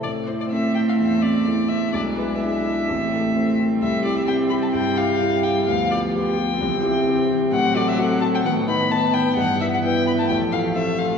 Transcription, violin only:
X:1
M:4/4
L:1/16
Q:1/4=130
K:Am
V:1 name="Violin"
d2 c d e2 g f e2 d4 e2 | d2 B2 e8- e2 z2 | e2 d e g2 b a g2 f4 g2 | f2 d2 g8- g2 z2 |
[K:Em] f2 d e f2 a g f2 b2 a2 g2 | f2 e f g2 b a g2 =f2 e2 f2 |]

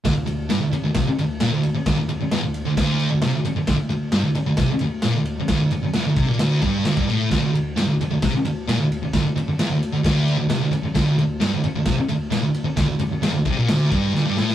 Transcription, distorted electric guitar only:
X:1
M:4/4
L:1/16
Q:1/4=132
K:Cmix
V:1 name="Distorted electric guitar" clef=bass
D,, D,, D,,2 G,, D,, z D,, C, z D,,2 B,, D,,2 z | D,, D,, z2 E,, D,,2 D,, D,,3 D,, C, D,, z2 | D,, D,, D,,2 G,, D,, z D,, C, z D,,2 B,, D,,2 z | D,, D,, z2 E,, D,, C, B,, D,,2 G,,2 D,, G,, A,,2 |
D,, D,, D,,2 G,, D,, z D,, C, z D,,2 B,, D,,2 z | D,, D,, z2 E,, D,,2 D,, D,,3 D,, C, D,, z2 | D,, D,, D,,2 G,, D,, z D,, C, z D,,2 B,, D,,2 z | D,, D,, z2 E,, D,, C, B,, D,,2 G,,2 D,, G,, A,,2 |]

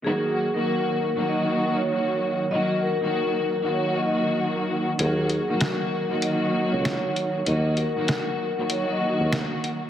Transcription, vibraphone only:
X:1
M:4/4
L:1/16
Q:"Swing 16ths" 1/4=97
K:Ebm
V:1 name="Vibraphone"
A3 B4- B e3 d4- d | e2 B6 d e e2 z4 | A3 B4- B e3 d4- d | e2 B6 d e e2 z4 |]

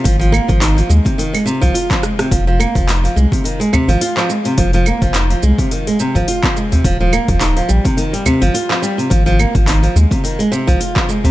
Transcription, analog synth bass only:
X:1
M:4/4
L:1/16
Q:"Swing 16ths" 1/4=106
K:Fm
V:1 name="Analog synth bass" clef=bass
A,,,2 z A,,,2 z E,, z4 C,, z4 | F,,,2 z F,,,2 z C,, z4 A,,, z4 | F,,,2 z F,,,2 z C,, z4 A,,, z4 | E,,,2 z E,,,2 z B,,, z4 G,,, z4 |
A,,,2 z A,,,2 z E,, z4 C,, z4 |]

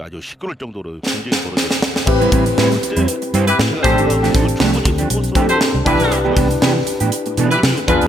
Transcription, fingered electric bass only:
X:1
M:4/4
L:1/16
Q:"Swing 16ths" 1/4=119
K:Am
V:1 name="Fingered electric bass" clef=bass
z16 | A,,,2 A,,,2 A,,2 z F,, z2 G,,2 A,, z A,,, ^G,,, | A,,,2 A,,,2 C,,2 D,,2 B,,,2 z3 C,, C,, B,,, | C,,2 C,,2 C,2 z A,, z2 B,,2 C, z E,, ^D,, |]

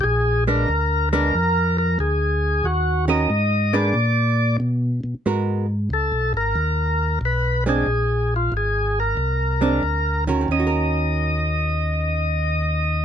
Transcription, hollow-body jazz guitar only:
X:1
M:4/4
L:1/8
Q:"Swing" 1/4=92
K:Bbm
V:1 name="Hollow-body jazz guitar"
z [A,_C=D] z [A,CD] z4 | z [E,DGB] z [B,=DA_c] z4 | [A,_CGB] z6 [A,=C=D] | z4 z [A,C=D] z [E,_DGB] |
[E,DGB]8 |]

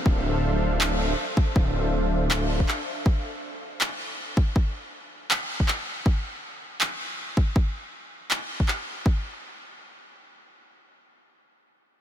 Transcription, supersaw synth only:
X:1
M:4/4
L:1/8
Q:"Swing 16ths" 1/4=160
K:Dm
V:1 name="Supersaw synth"
[DAcef]6 z2 | [DAcef]6 z2 | z8 | z8 |
z8 | z8 | z8 | z8 |]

